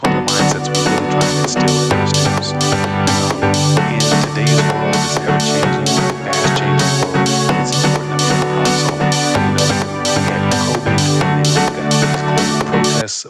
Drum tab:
HH |-o-o-o-o|-o-o-o-o|-o-o-o-o|-o-o-o-o|
BD |o-o-o-o-|o-o-o-o-|o-o-o-o-|o-o-o-o-|

HH |-o-o-o-o|-o-o-o-o|-o-o-o-o|
BD |o-o-o-o-|o-o-o-o-|o-o-o-o-|